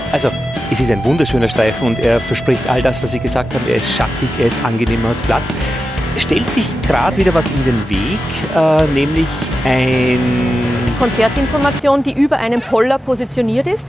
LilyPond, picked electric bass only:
\new Staff \with { instrumentName = "Picked electric bass" } { \clef bass \time 4/4 \key e \minor \tempo 4 = 122 e,,8 e,,8 e,,8 e,,8 e,,8 e,,8 e,,8 e,,8 | e,,8 e,,8 e,,8 e,,8 e,,8 e,,8 d,8 c,8 | e,,4 d,16 r8 e,,8. g,,8 e,,16 c,8. | e,,4 fis,,16 e,,16 e,,16 e,,8 e,,16 a,,8 e,,16 e,,8 r16 |
e,,4 d,16 r8 e,,8. g,,8 e,,16 c,8. | g,,16 e,,16 fis,,4 e,,8 d,16 b,,8. e,,8 fis,,8 | }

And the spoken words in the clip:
Also es ist ein wunderschöner Streifen und er verspricht all das, was Sie gesagt haben. Er ist schattig, er ist angenehm, hat Platz stellt sich gerade wieder was in den Weg, äh, nämlich ein... Konzertinformation, die über einem Poller positioniert ist.